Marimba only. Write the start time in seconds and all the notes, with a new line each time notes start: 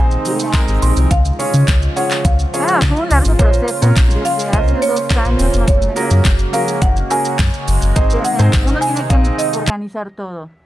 Already playing: G#5
0.82 C6
1.11 F5
1.96 F#5
2.25 F5
3.39 C#5
4.25 F5
4.53 D#5
4.82 C#5
5.68 C#5
6.53 F5
6.82 F#5
7.11 G#5
7.96 D#5
8.25 F#5
8.81 G#5
9.10 F5
9.38 D#5